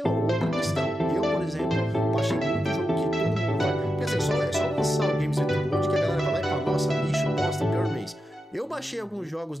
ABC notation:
X:1
M:4/4
L:1/16
Q:1/4=127
K:G
V:1 name="Digital synth lead"
z2 c z d2 e z3 d z3 c z | z2 ^c z e2 g z3 e z e z f z | z2 B z d2 e z3 d z3 B z | z2 d z e2 f z3 e z e z f z |
z16 |]
V:2 name="Synth keys"
[CEGA]2 z [CEGB]2 z [CEGA] z [CEGA]3 z2 [CEGA]2 z | [^CEGA]2 z [CEGA]2 z [CEGA] z [CEGA]3 z2 [CEGA] [DFGB]2- | [DFGB]2 z [DFGA]2 z [DFGB] z [DFGA]3 z2 [DFGB]2 z | [DFGd]2 z [DFGB]2 z [DFGB] z [DFGB]3 z2 [DFGB]2 z |
[^CEGA]2 z12 z2 |]
V:3 name="Fingered electric bass" clef=bass
A,,,3 E,,2 G,,,2 z E,,3 E,,3 A,,,2 | A,,,3 E,,2 G,,,2 z E,,3 A,,,3 G,,,2 | G,,,3 D,,2 F,,,2 z D,,3 D,,3 G,,,2 | G,,,3 D,,2 F,,,2 z D,,3 D,,3 G,,,2 |
A,,,2 z12 z2 |]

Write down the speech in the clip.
é outra questão. Eu, por exemplo, baixei muito jogo que todo mundo vai. Porque assim, é só, é só lançar o Games with Gold que a galera vai lá e fala: nossa, lixo, bosta, pior mês. Eu baixei uhum. alguns jogos